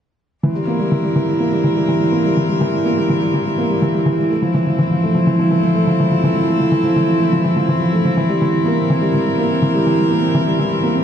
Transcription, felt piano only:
0.43 E3
0.55 G3
0.67 A#3
0.79 G3
0.92 E3
1.03 G3
1.16 E3
1.28 G3
1.40 A#3
1.52 G3
1.64 E3
1.76 G3
1.88 E3
2.01 G3
2.12 A#3
2.25 G3
2.37 E3
2.49 G3
2.61 E3
2.73 G3
2.85 A#3
2.97 G3
3.09 E3
3.21 G3
3.34 E3
3.46 G3
3.58 A#3
3.70 G3
3.82 E3
3.94 G3
4.06 E3
4.18 G3
4.30 A3
4.42 F3
4.54 E3
4.67 F3
4.79 E3
4.91 F3
5.03 A3
5.15 F3
5.27 E3
5.39 F3
5.51 E3
5.63 F3
5.75 A3
5.87 F3
6.00 E3
6.11 F3
6.24 E3
6.36 F3
6.48 A3
6.60 F3
6.72 E3
6.84 F3
6.96 E3
7.08 F3
7.20 A3
7.33 F3
7.44 E3
7.57 F3
7.68 E3
7.81 F3
7.93 A3
8.05 F3
8.17 E3
8.29 G3
8.41 E3
8.54 G3
8.65 A#3
8.78 C4
8.90 E3
9.02 G3
9.14 E3
9.26 G3
9.38 A#3
9.50 C4
9.62 E3
9.75 G3
9.87 E3
9.99 G3
10.10 A#3
10.22 C4
10.35 E3
10.47 G3
10.59 E3
10.71 G3
10.83 A#3
10.95 C4

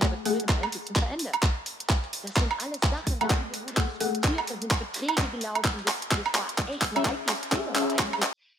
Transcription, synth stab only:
0.02 A3 G#4 F#5
0.25 A3 G#4 F#5
3.21 A3 G#4 F#5
3.77 A3 G#4 F#5
4.00 A3 G#4 F#5
6.96 C#4 G#4 E5
7.52 C#4 G#4 E5
7.75 C#4 G#4 E5

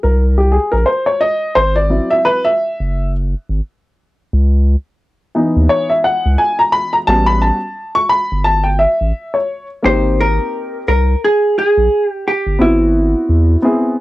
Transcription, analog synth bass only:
0.04 C2
0.73 A#1
1.57 G#1
2.80 F#1
3.49 G#1
4.33 C#2
5.57 D#2
6.26 C#2
7.08 A1
8.32 G1
9.01 A1
9.85 G#1
10.88 C2
11.78 A#1
12.47 G1
12.61 G#1
13.29 E2

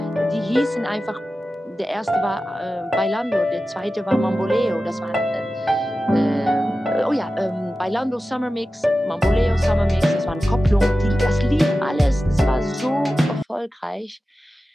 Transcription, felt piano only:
Already playing: E3 G#3 D4 E5
0.16 D5
0.55 B4
2.07 F5
2.13 F#5
2.92 E5
3.32 D5
4.11 A2 G3 C4 C5
4.50 C5
5.14 E5
5.67 G5
6.08 A2 G3 C#4
6.46 F#5
6.86 E5
8.84 D5
9.22 G3 D4 F#4 E5
9.62 D5
10.02 D5
10.81 G3 D4 F#4 B4
11.21 B4
11.60 D5
12.39 G#3 D4 F#4 E5

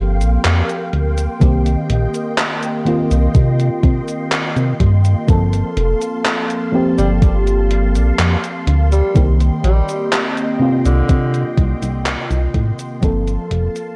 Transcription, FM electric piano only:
Already playing: F3 A#3 C4 G4
1.40 D#3 A#3 C4 G4
2.85 D#3 A#3 C4 F4
5.27 F3 A#3 C4 A4
6.72 F3 A#3 C4 G4
9.14 D#3 A#3 C4 G4
10.59 C3 A#3 C4 F4
13.01 F3 A#3 C4 A4

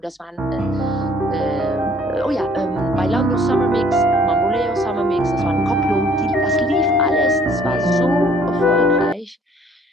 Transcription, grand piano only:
0.38 C2
0.58 G2
0.79 C4
1.01 D#4
1.20 G4
1.40 C5
1.59 D#5
1.78 G5
1.99 D#5
2.19 C5
2.39 G4
2.56 D#4
2.76 C2
2.93 G2
3.13 B3
3.33 F4
3.52 G4
3.72 B4
3.92 F5
4.13 G5
4.31 F5
4.53 B4
4.76 G4
4.97 F4
5.18 C2
5.39 G2
5.57 G3
5.77 D#4
5.95 G4
6.13 D#4
6.35 G4
6.53 D#4
6.72 G4
6.89 D#4
7.06 G4
7.27 D#4
7.45 B1
7.64 B2
7.83 F3
8.02 D4
8.20 G4
8.41 F4
8.59 G4
8.79 D4
8.99 G4

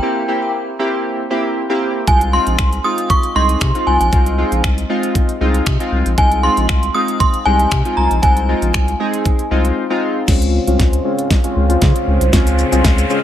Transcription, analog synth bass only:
2.08 C2
2.47 A#1
2.59 C2
3.36 C2
3.61 C3
3.87 C2
4.00 A#1
4.13 C2
4.52 A#1
4.64 C2
5.41 C2
5.67 C3
5.92 C2
6.06 A#1
6.18 C2
6.57 A#1
6.69 C2
7.46 C2
7.72 C3
7.97 C2
8.11 A#1
8.23 C2
8.62 A#1
8.75 C2
9.51 C2
10.28 C#2
10.67 C2
10.80 C#2
11.56 C#2
11.82 C#3
12.08 C#2
12.21 C2
12.33 C#2
12.72 C2
12.85 C#2

